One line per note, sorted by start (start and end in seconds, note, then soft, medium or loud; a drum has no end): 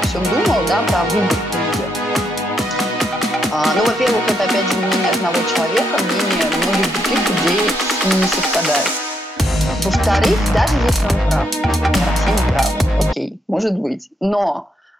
0.00 2.55 G#2 medium
0.00 2.55 G#3 medium
0.00 2.57 B3 medium
0.00 8.93 B3 medium
0.00 2.59 D#4 medium
0.00 8.93 D#4 medium
0.00 2.59 G#4 medium
0.00 2.59 D#5 medium
0.00 kick medium
0.00 snare medium
0.00 closed hi-hat medium
0.25 0.81 F#4 medium
0.25 0.80 A#4 loud
0.25 closed hi-hat medium
0.46 kick loud
0.46 snare medium
0.46 closed hi-hat medium
0.67 closed hi-hat medium
0.89 1.44 F#4 medium
0.89 1.44 A#4 loud
0.89 kick medium
0.89 snare medium
0.89 closed hi-hat medium
1.10 closed hi-hat soft
1.31 kick medium
1.31 snare medium
1.31 closed hi-hat medium
1.52 1.76 B3 medium
1.52 1.76 G#4 medium
1.52 closed hi-hat medium
1.74 kick medium
1.74 snare medium
1.74 closed hi-hat medium
1.95 2.51 B3 medium
1.95 2.51 G#4 loud
1.95 closed hi-hat medium
2.16 kick loud
2.16 snare medium
2.16 closed hi-hat medium
2.37 closed hi-hat medium
2.59 8.93 B2 medium
2.59 8.97 B3 medium
2.59 5.96 F#4 medium
2.59 3.15 B4 medium
2.59 3.15 D#5 loud
2.59 kick medium
2.59 snare medium
2.59 closed hi-hat medium
2.59 riser medium
2.80 snare medium
2.80 closed hi-hat soft
3.01 kick loud
3.01 snare medium
3.01 closed hi-hat medium
3.08 8.97 D#4 medium
3.13 low woodblock soft
3.23 snare medium
3.23 closed hi-hat soft
3.32 8.97 D#5 medium
3.32 low woodblock medium
3.44 kick medium
3.44 snare medium
3.44 closed hi-hat medium
3.57 6.47 F#4 medium
3.65 4.21 F#4 medium
3.65 4.21 A#4 loud
3.65 snare medium
3.65 closed hi-hat soft
3.76 low woodblock medium
3.86 kick medium
3.86 snare medium
3.86 closed hi-hat medium
4.08 snare medium
4.08 closed hi-hat medium
4.29 4.85 F#4 medium
4.29 4.85 A#4 loud
4.29 kick loud
4.29 snare medium
4.29 closed hi-hat medium
4.50 snare medium
4.50 closed hi-hat soft
4.71 kick loud
4.71 snare medium
4.71 closed hi-hat medium
4.83 low woodblock medium
4.93 5.16 F#4 medium
4.93 5.16 A#4 medium
4.93 snare medium
4.93 closed hi-hat medium
5.04 low woodblock medium
5.14 kick medium
5.14 snare medium
5.14 closed hi-hat medium
5.35 5.91 F#4 medium
5.35 5.91 A#4 loud
5.35 snare medium
5.35 closed hi-hat soft
5.57 kick loud
5.57 snare medium
5.57 closed hi-hat medium
5.78 snare medium
5.78 closed hi-hat medium
5.78 low woodblock medium
5.99 6.55 D#4 medium
5.99 8.94 G#4 medium
5.99 6.55 B4 loud
5.99 kick loud
5.99 snare medium
5.99 closed hi-hat medium
6.10 snare medium
6.20 snare medium
6.20 closed hi-hat medium
6.32 8.97 G#4 medium
6.32 snare medium
6.42 kick medium
6.42 snare loud
6.42 closed hi-hat medium
6.53 snare medium
6.53 low woodblock medium
6.63 snare loud
6.63 closed hi-hat medium
6.74 snare medium
6.74 low woodblock medium
6.84 kick loud
6.84 snare loud
6.84 closed hi-hat medium
6.96 snare medium
7.05 7.61 D#4 medium
7.05 7.61 F#4 loud
7.05 snare loud
7.05 closed hi-hat medium
7.17 snare medium
7.17 low woodblock medium
7.27 kick loud
7.27 snare loud
7.27 closed hi-hat medium
7.38 snare medium
7.48 snare loud
7.48 closed hi-hat medium
7.59 snare medium
7.69 8.25 B3 medium
7.69 8.25 D#4 loud
7.69 kick loud
7.69 snare loud
7.69 closed hi-hat medium
7.81 snare medium
7.91 snare loud
7.91 closed hi-hat medium
8.02 snare medium
8.12 kick loud
8.12 snare loud
8.12 closed hi-hat medium
8.23 snare medium
8.23 low woodblock medium
8.33 8.56 B3 medium
8.33 8.56 D#4 medium
8.33 snare loud
8.33 closed hi-hat medium
8.44 snare medium
8.44 low woodblock medium
8.54 kick loud
8.54 snare loud
8.54 closed hi-hat medium
8.66 snare medium
8.76 8.97 B3 medium
8.76 8.97 D#4 loud
8.76 snare loud
8.76 closed hi-hat medium
8.87 snare loud
9.40 9.70 G#1 medium
9.40 13.13 G#3 medium
9.40 13.13 B3 medium
9.40 13.13 D#4 medium
9.40 kick loud
9.40 closed hi-hat medium
9.40 crash loud
9.40 impact medium
9.61 closed hi-hat medium
9.82 closed hi-hat medium
9.93 10.23 D#2 loud
9.93 low woodblock medium
10.04 closed hi-hat medium
10.15 low woodblock medium
10.25 10.66 G#1 medium
10.25 snare loud
10.25 closed hi-hat medium
10.46 closed hi-hat medium
10.57 kick medium
10.67 10.87 B1 loud
10.67 closed hi-hat medium
10.89 11.08 F#1 loud
10.89 kick loud
10.89 closed hi-hat medium
10.92 closed hi-hat medium
10.96 closed hi-hat medium
11.00 closed hi-hat soft
11.10 11.41 G#1 loud
11.10 kick loud
11.10 closed hi-hat medium
11.31 closed hi-hat medium
11.52 closed hi-hat medium
11.64 11.93 D#2 loud
11.64 low woodblock medium
11.74 closed hi-hat medium
11.85 low woodblock medium
11.95 12.36 G#1 medium
11.95 snare loud
11.95 closed hi-hat medium
12.16 closed hi-hat medium
12.28 snare soft
12.28 low woodblock medium
12.37 12.57 B1 loud
12.37 closed hi-hat medium
12.49 kick medium
12.59 closed hi-hat medium
12.59 low woodblock medium
12.63 closed hi-hat medium
12.66 closed hi-hat medium
12.70 closed hi-hat soft
12.80 13.11 G#1 loud
12.80 kick loud
12.80 closed hi-hat medium
13.01 closed hi-hat medium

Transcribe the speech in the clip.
всем думала, да, про выбор книги, а, ну, во-первых, это опять же мнение одного человека, мнение многих других mm-hmm. людей с ним не совпадает. Во-вторых, даже если он прав, например, а все не правы, окей, может быть, но